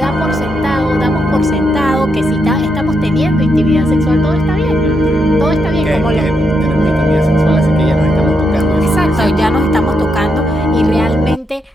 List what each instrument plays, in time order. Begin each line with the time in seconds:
Already playing: synth drone G#1 D#2, ambient pad G#3 D#4 B4
1.38 synth drone G#1 D#2, singing bowl A#3 A#5
2.07 ambient pad A#4
10.57 ambient pad G#4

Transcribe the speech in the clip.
da por sentado, damos por sentado que si estamos teniendo intimidad sexual, todo está bien. Todo está bien. como tenemos intimidad sexual, así que ya nos estamos tocando. Y eso Exacto, ya nos estamos tocando y realmente,